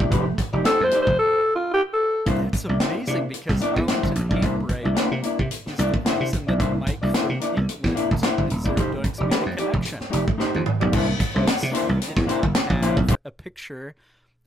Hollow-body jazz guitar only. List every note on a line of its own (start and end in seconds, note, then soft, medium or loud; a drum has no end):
0.00 0.10 A#3 soft
0.00 0.11 D4 soft
0.00 0.11 E4 medium
0.00 0.12 D5 medium
0.10 0.32 A3 medium
0.10 0.26 D#4 medium
0.10 0.26 G4 medium
0.10 0.25 C5 loud
0.26 muted hollow-body jazz guitar stroke soft
0.38 muted hollow-body jazz guitar stroke soft
0.53 0.63 A3 medium
0.53 0.63 D#4 medium
0.53 0.64 G4 medium
0.53 0.66 D5 medium
0.64 0.85 A3 medium
0.64 0.80 D#4 loud
0.64 0.79 G4 medium
0.64 0.78 C5 loud
0.79 muted hollow-body jazz guitar stroke soft
0.91 1.08 A3 medium
0.91 1.07 D#4 medium
0.91 1.06 G4 medium
0.91 1.06 D5 medium
1.07 muted hollow-body jazz guitar stroke medium
2.26 2.46 A#3 medium
2.26 2.42 D4 medium
2.26 2.41 E4 medium
2.26 2.40 C5 medium
2.41 muted hollow-body jazz guitar stroke soft
2.53 muted hollow-body jazz guitar stroke soft
2.68 2.79 A#3 soft
2.68 2.79 D4 soft
2.68 2.79 E4 soft
2.68 2.81 D5 medium
2.80 3.00 A#3 medium
2.80 2.95 D4 medium
2.80 2.95 E4 medium
2.80 2.94 C5 medium
2.95 muted hollow-body jazz guitar stroke soft
3.07 3.24 A#3 medium
3.07 3.22 D4 medium
3.07 3.21 E4 medium
3.07 3.21 D5 medium
3.22 muted hollow-body jazz guitar stroke soft
3.33 muted hollow-body jazz guitar stroke soft
3.48 muted hollow-body jazz guitar stroke soft
3.60 3.81 A#3 medium
3.60 3.75 D4 medium
3.60 3.75 E4 medium
3.60 3.75 D5 medium
3.75 muted hollow-body jazz guitar stroke soft
3.88 4.09 A#3 medium
3.88 4.09 D4 medium
3.88 4.09 E4 medium
3.88 4.09 C5 medium
4.15 muted hollow-body jazz guitar stroke soft
4.29 4.40 A#3 soft
4.29 4.41 D4 medium
4.29 4.42 E4 soft
4.29 4.42 D5 medium
4.42 4.62 A#3 medium
4.42 4.56 D4 medium
4.42 4.56 E4 medium
4.42 4.55 C5 medium
4.56 muted hollow-body jazz guitar stroke soft
4.68 muted hollow-body jazz guitar stroke soft
4.83 4.93 A#3 medium
4.83 4.95 D4 medium
4.83 4.95 E4 medium
4.83 4.96 D5 medium
4.95 5.17 A#3 medium
4.95 5.10 D4 medium
4.95 5.09 E4 medium
4.95 5.09 C5 medium
5.10 muted hollow-body jazz guitar stroke soft
5.22 5.40 A#3 medium
5.22 5.39 D4 medium
5.22 5.38 E4 medium
5.22 5.38 D5 medium
5.39 muted hollow-body jazz guitar stroke soft
5.51 muted hollow-body jazz guitar stroke soft
5.66 muted hollow-body jazz guitar stroke soft
5.78 5.99 A#3 medium
5.78 5.93 D4 medium
5.78 5.93 E4 medium
5.78 5.93 D5 loud
5.93 muted hollow-body jazz guitar stroke soft
6.05 6.25 A#3 medium
6.05 6.26 D4 medium
6.05 6.26 E4 medium
6.05 6.26 C5 medium
6.32 muted hollow-body jazz guitar stroke soft
6.47 6.57 A#3 soft
6.47 6.58 D4 soft
6.47 6.58 E4 medium
6.47 6.60 D5 medium
6.58 6.79 A#3 medium
6.58 6.74 D4 medium
6.58 6.73 E4 medium
6.58 6.73 C5 medium
6.74 muted hollow-body jazz guitar stroke soft
6.86 muted hollow-body jazz guitar stroke soft
7.02 7.12 A#3 medium
7.02 7.13 D4 soft
7.02 7.13 E4 medium
7.02 7.15 D5 medium
7.13 7.34 A#3 medium
7.13 7.28 D4 medium
7.13 7.28 E4 medium
7.13 7.28 C5 medium
7.29 muted hollow-body jazz guitar stroke soft
7.40 7.57 A#3 medium
7.40 7.56 D4 medium
7.40 7.55 E4 medium
7.40 7.55 D5 medium
7.56 muted hollow-body jazz guitar stroke soft
7.68 muted hollow-body jazz guitar stroke soft
7.83 muted hollow-body jazz guitar stroke soft
7.95 8.15 A#3 medium
7.95 8.11 D4 medium
7.95 8.10 E4 loud
7.95 8.11 D5 medium
8.11 muted hollow-body jazz guitar stroke soft
8.22 8.43 A#3 medium
8.22 8.43 D4 medium
8.22 8.43 E4 medium
8.22 8.44 C5 medium
8.50 muted hollow-body jazz guitar stroke soft
8.64 8.76 A#3 medium
8.64 8.76 D4 soft
8.64 8.77 E4 medium
8.64 8.78 D5 medium
8.76 8.97 A3 medium
8.76 8.92 D#4 medium
8.76 8.92 G4 medium
8.76 8.91 C5 medium
8.92 muted hollow-body jazz guitar stroke soft
9.04 muted hollow-body jazz guitar stroke soft
9.18 9.29 A3 medium
9.18 9.30 D#4 medium
9.18 9.31 G4 medium
9.18 9.32 D5 medium
9.31 9.52 A3 medium
9.31 9.45 D#4 medium
9.31 9.45 G4 medium
9.31 9.44 C5 loud
9.46 muted hollow-body jazz guitar stroke soft
9.57 9.74 A3 medium
9.57 9.73 D#4 medium
9.57 9.72 G4 medium
9.57 9.72 D5 medium
9.73 muted hollow-body jazz guitar stroke soft
9.85 muted hollow-body jazz guitar stroke soft
9.99 muted hollow-body jazz guitar stroke soft
10.10 10.31 A3 medium
10.10 10.26 D#4 medium
10.10 10.25 G4 medium
10.10 10.25 D5 medium
10.26 muted hollow-body jazz guitar stroke soft
10.38 10.59 A3 medium
10.38 10.59 D#4 medium
10.38 10.59 G4 medium
10.38 10.60 C5 medium
10.66 muted hollow-body jazz guitar stroke soft
10.80 10.92 A3 soft
10.80 10.92 D#4 soft
10.80 10.93 G4 medium
10.80 10.93 D5 medium
10.92 11.13 A#3 medium
10.92 11.07 D4 loud
10.92 11.07 E4 loud
10.92 11.06 C5 medium
11.07 muted hollow-body jazz guitar stroke soft
11.20 muted hollow-body jazz guitar stroke soft
11.34 11.45 A#3 medium
11.34 11.45 D4 medium
11.34 11.46 E4 medium
11.34 11.46 C5 medium
11.46 muted hollow-body jazz guitar stroke medium
11.61 muted hollow-body jazz guitar stroke medium
11.72 11.93 A#3 medium
11.72 11.88 D4 medium
11.72 11.87 E4 loud
11.72 11.87 C5 loud
11.88 muted hollow-body jazz guitar stroke medium
12.15 muted hollow-body jazz guitar stroke soft
12.27 12.47 A#3 medium
12.27 12.43 D4 loud
12.27 12.42 E4 medium
12.27 12.41 C5 loud
12.43 muted hollow-body jazz guitar stroke medium
12.55 muted hollow-body jazz guitar stroke soft
12.70 muted hollow-body jazz guitar stroke medium
12.81 13.02 A#3 medium
12.81 12.97 D4 medium
12.81 12.97 E4 loud
12.81 12.96 C5 loud
12.97 muted hollow-body jazz guitar stroke soft
13.09 13.15 A#3 medium
13.09 13.15 D4 loud
13.09 13.15 E4 medium
13.09 13.15 C5 loud